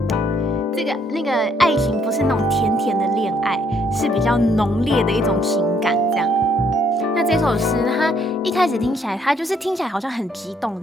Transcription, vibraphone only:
0.73 C5
1.33 D5
1.93 E5
2.39 G5
5.22 D5
5.83 F5
6.13 G5
6.73 F5
7.33 D#5

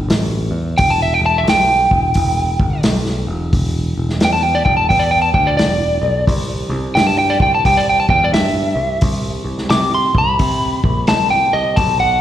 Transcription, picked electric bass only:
0.08 A1
0.51 E2
0.79 E1
1.19 E1
1.44 B1
1.91 E1
2.16 E1
2.59 G1
2.85 B1
3.27 E1
3.52 E1
3.97 E1
4.22 E2
4.65 E1
4.91 E2
5.34 D2
5.57 E1
6.02 B1
6.27 C2
6.69 C2
6.95 G2
7.40 C2
7.65 C2
8.09 E2
8.32 G2
8.76 C2
9.02 C2
9.44 C2
9.70 C3
10.15 C2
10.39 C3
10.84 A#1
11.09 C2
11.53 C2
11.77 B1

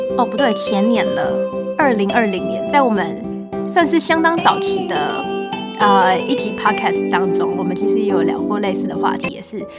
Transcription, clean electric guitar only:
Already playing: C5
0.38 D5
0.67 C5
0.96 C5
2.10 E5
4.38 G4
4.84 F4
4.95 A4
5.10 G4
5.53 A4
5.81 B4
6.02 C5
6.11 B4
6.20 A4
6.29 B4
6.38 A4
6.67 G4
9.24 D5

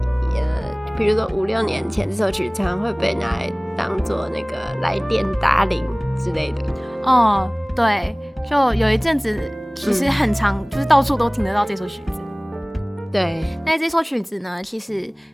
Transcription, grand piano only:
Already playing: F#3 A3 C4 D#4
0.26 F#3 A3 C4 D#4
1.61 G3 A#3 D4 E4
2.97 F#3 A#3 C#4 F4
3.03 G3
3.98 F3 A3 C4 E4
4.98 F3 A3 C4 D4
6.68 F3 A3 C4 G4
8.37 G5
8.70 F5
9.37 F3 C4 E4 C5
9.83 D5
10.28 E5
10.72 A3 C4 D#4 D#5
10.94 C#5
11.17 B4
11.39 C5
11.62 A4
11.85 G#4
12.07 G3 A#3 D4 G4
12.52 A4
12.97 A#4
13.20 C5
13.42 G3 C#4 F4

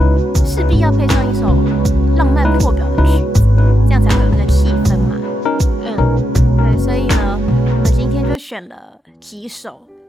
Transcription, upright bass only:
0.00 C#2
0.35 C#2
0.73 G#1
1.48 C#2
2.98 C#2
3.35 G#1
4.32 C#2
4.48 C#2
4.85 B1
5.98 B1
6.35 B1
6.73 F#1
7.48 B1

